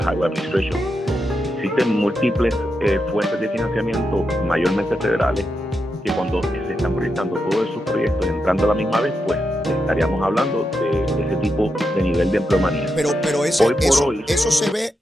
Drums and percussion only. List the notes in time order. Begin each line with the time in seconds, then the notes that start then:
0.01 kick, closed hi-hat, shaker
0.22 high conga, shaker
0.36 snare, closed hi-hat, shaker
0.57 kick, shaker
0.72 kick, open hi-hat, low conga, shaker
0.93 shaker
1.08 kick, closed hi-hat, crash, shaker
1.29 shaker
1.44 closed hi-hat, high conga, shaker
1.64 shaker
1.80 snare, closed hi-hat, shaker
2.00 shaker
2.15 closed hi-hat, low conga, shaker
2.35 kick, shaker
2.51 closed hi-hat, shaker
2.72 shaker
2.87 kick, closed hi-hat, shaker
3.08 high conga, shaker
3.22 snare, closed hi-hat, shaker
3.42 shaker
3.57 closed hi-hat, low conga, shaker
3.79 shaker
3.94 closed hi-hat, shaker
4.16 shaker
4.30 closed hi-hat, high conga, shaker
4.50 shaker
4.66 snare, closed hi-hat, shaker
4.86 shaker
5.01 closed hi-hat, low conga, shaker
5.21 kick, shaker
5.36 closed hi-hat, shaker
5.57 shaker
5.72 kick, closed hi-hat, shaker
5.93 high conga, shaker
6.07 snare, closed hi-hat, shaker
6.28 kick, shaker
6.43 kick, closed hi-hat, low conga, shaker
6.64 shaker
6.79 kick, closed hi-hat, shaker
7.01 shaker
7.15 closed hi-hat, high conga, shaker
7.35 shaker
7.51 snare, closed hi-hat, shaker
7.71 shaker
7.87 closed hi-hat, low conga, shaker
8.07 kick, shaker
8.22 closed hi-hat, shaker
8.43 shaker
8.58 kick, closed hi-hat, shaker
8.79 high conga, shaker
8.93 snare, closed hi-hat, shaker
9.14 shaker
9.29 closed hi-hat, low conga, shaker
9.51 shaker
9.65 closed hi-hat, shaker
9.87 shaker
10.01 kick, closed hi-hat, high conga, low conga, shaker
10.22 shaker
10.37 snare, closed hi-hat, shaker
10.57 shaker
10.73 closed hi-hat, low conga, shaker
10.93 kick, shaker
11.08 closed hi-hat, shaker
11.29 shaker
11.44 kick, closed hi-hat, shaker
11.65 high conga, shaker
11.78 snare, closed hi-hat, shaker
12.00 kick, shaker
12.14 kick, open hi-hat, low conga, shaker
12.36 shaker
12.50 kick, closed hi-hat, crash, shaker
12.72 high conga, shaker
12.87 closed hi-hat, shaker
13.07 closed hi-hat, shaker
13.23 snare, closed hi-hat, shaker
13.42 shaker
13.58 closed hi-hat, low conga, shaker
13.78 kick, shaker
13.93 closed hi-hat, shaker
14.15 shaker
14.30 kick, closed hi-hat, shaker
14.51 high conga, shaker
14.64 snare, closed hi-hat, shaker